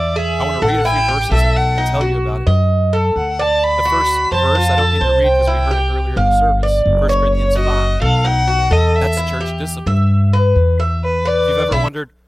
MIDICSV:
0, 0, Header, 1, 4, 480
1, 0, Start_track
1, 0, Key_signature, 1, "minor"
1, 0, Tempo, 462606
1, 1841, Time_signature, 4, 2, 24, 8
1, 12332, End_track
2, 0, Start_track
2, 0, Title_t, "Violin"
2, 0, Program_c, 0, 40
2, 0, Note_on_c, 0, 74, 85
2, 177, Note_on_c, 0, 76, 90
2, 193, Note_off_c, 0, 74, 0
2, 646, Note_on_c, 0, 78, 102
2, 662, Note_off_c, 0, 76, 0
2, 896, Note_on_c, 0, 79, 109
2, 911, Note_off_c, 0, 78, 0
2, 1368, Note_off_c, 0, 79, 0
2, 1382, Note_on_c, 0, 76, 102
2, 1620, Note_on_c, 0, 78, 88
2, 1636, Note_off_c, 0, 76, 0
2, 2091, Note_off_c, 0, 78, 0
2, 3292, Note_on_c, 0, 78, 90
2, 3539, Note_on_c, 0, 81, 95
2, 3555, Note_off_c, 0, 78, 0
2, 3777, Note_on_c, 0, 83, 112
2, 3792, Note_off_c, 0, 81, 0
2, 4489, Note_off_c, 0, 83, 0
2, 4501, Note_on_c, 0, 81, 101
2, 5410, Note_off_c, 0, 81, 0
2, 5454, Note_on_c, 0, 79, 84
2, 6367, Note_off_c, 0, 79, 0
2, 7604, Note_on_c, 0, 73, 89
2, 7853, Note_on_c, 0, 75, 100
2, 7868, Note_off_c, 0, 73, 0
2, 8322, Note_off_c, 0, 75, 0
2, 8329, Note_on_c, 0, 77, 98
2, 8576, Note_on_c, 0, 78, 113
2, 8592, Note_off_c, 0, 77, 0
2, 9056, Note_on_c, 0, 75, 95
2, 9071, Note_off_c, 0, 78, 0
2, 9295, Note_on_c, 0, 76, 89
2, 9310, Note_off_c, 0, 75, 0
2, 9768, Note_off_c, 0, 76, 0
2, 11456, Note_on_c, 0, 71, 89
2, 11699, Note_on_c, 0, 74, 93
2, 11715, Note_off_c, 0, 71, 0
2, 12168, Note_on_c, 0, 76, 89
2, 12183, Note_off_c, 0, 74, 0
2, 12332, Note_off_c, 0, 76, 0
2, 12332, End_track
3, 0, Start_track
3, 0, Title_t, "Cuban tres"
3, 0, Program_c, 1, 25
3, 0, Note_on_c, 1, 76, 82
3, 149, Note_off_c, 1, 76, 0
3, 164, Note_on_c, 1, 68, 77
3, 628, Note_off_c, 1, 68, 0
3, 643, Note_on_c, 1, 69, 74
3, 875, Note_off_c, 1, 69, 0
3, 881, Note_on_c, 1, 64, 84
3, 1114, Note_off_c, 1, 64, 0
3, 1124, Note_on_c, 1, 67, 76
3, 1356, Note_off_c, 1, 67, 0
3, 1363, Note_on_c, 1, 69, 70
3, 1828, Note_off_c, 1, 69, 0
3, 1843, Note_on_c, 1, 63, 79
3, 2075, Note_off_c, 1, 63, 0
3, 2082, Note_on_c, 1, 66, 73
3, 2547, Note_off_c, 1, 66, 0
3, 2558, Note_on_c, 1, 75, 77
3, 3025, Note_off_c, 1, 75, 0
3, 3041, Note_on_c, 1, 69, 70
3, 3507, Note_off_c, 1, 69, 0
3, 3522, Note_on_c, 1, 74, 77
3, 3987, Note_off_c, 1, 74, 0
3, 3998, Note_on_c, 1, 66, 68
3, 4466, Note_off_c, 1, 66, 0
3, 4481, Note_on_c, 1, 72, 73
3, 4714, Note_off_c, 1, 72, 0
3, 4722, Note_on_c, 1, 65, 81
3, 4955, Note_off_c, 1, 65, 0
3, 4960, Note_on_c, 1, 69, 76
3, 5194, Note_off_c, 1, 69, 0
3, 5198, Note_on_c, 1, 72, 70
3, 5666, Note_off_c, 1, 72, 0
3, 5680, Note_on_c, 1, 64, 77
3, 5914, Note_off_c, 1, 64, 0
3, 5923, Note_on_c, 1, 67, 78
3, 6388, Note_off_c, 1, 67, 0
3, 6401, Note_on_c, 1, 77, 73
3, 6867, Note_off_c, 1, 77, 0
3, 6881, Note_on_c, 1, 74, 74
3, 7347, Note_off_c, 1, 74, 0
3, 7359, Note_on_c, 1, 73, 77
3, 7826, Note_off_c, 1, 73, 0
3, 7840, Note_on_c, 1, 66, 74
3, 8307, Note_off_c, 1, 66, 0
3, 8316, Note_on_c, 1, 69, 80
3, 8552, Note_off_c, 1, 69, 0
3, 8557, Note_on_c, 1, 63, 84
3, 8792, Note_off_c, 1, 63, 0
3, 8795, Note_on_c, 1, 66, 72
3, 9032, Note_off_c, 1, 66, 0
3, 9037, Note_on_c, 1, 69, 69
3, 9505, Note_off_c, 1, 69, 0
3, 9517, Note_on_c, 1, 64, 81
3, 9752, Note_off_c, 1, 64, 0
3, 9760, Note_on_c, 1, 67, 73
3, 10226, Note_off_c, 1, 67, 0
3, 10239, Note_on_c, 1, 76, 79
3, 10706, Note_off_c, 1, 76, 0
3, 10722, Note_on_c, 1, 71, 75
3, 11187, Note_off_c, 1, 71, 0
3, 11202, Note_on_c, 1, 76, 73
3, 11434, Note_off_c, 1, 76, 0
3, 11678, Note_on_c, 1, 71, 79
3, 12145, Note_off_c, 1, 71, 0
3, 12160, Note_on_c, 1, 64, 93
3, 12332, Note_off_c, 1, 64, 0
3, 12332, End_track
4, 0, Start_track
4, 0, Title_t, "Upright bass"
4, 0, Program_c, 2, 32
4, 0, Note_on_c, 2, 40, 88
4, 574, Note_off_c, 2, 40, 0
4, 641, Note_on_c, 2, 33, 98
4, 1320, Note_off_c, 2, 33, 0
4, 1362, Note_on_c, 2, 35, 92
4, 2496, Note_off_c, 2, 35, 0
4, 2559, Note_on_c, 2, 42, 93
4, 3239, Note_off_c, 2, 42, 0
4, 3277, Note_on_c, 2, 38, 76
4, 4414, Note_off_c, 2, 38, 0
4, 4477, Note_on_c, 2, 41, 99
4, 5158, Note_off_c, 2, 41, 0
4, 5195, Note_on_c, 2, 36, 87
4, 6333, Note_off_c, 2, 36, 0
4, 6394, Note_on_c, 2, 31, 97
4, 7077, Note_off_c, 2, 31, 0
4, 7114, Note_on_c, 2, 30, 88
4, 8253, Note_off_c, 2, 30, 0
4, 8317, Note_on_c, 2, 35, 101
4, 8998, Note_off_c, 2, 35, 0
4, 9037, Note_on_c, 2, 40, 82
4, 10174, Note_off_c, 2, 40, 0
4, 10233, Note_on_c, 2, 43, 100
4, 10916, Note_off_c, 2, 43, 0
4, 10955, Note_on_c, 2, 40, 87
4, 12092, Note_off_c, 2, 40, 0
4, 12152, Note_on_c, 2, 35, 97
4, 12332, Note_off_c, 2, 35, 0
4, 12332, End_track
0, 0, End_of_file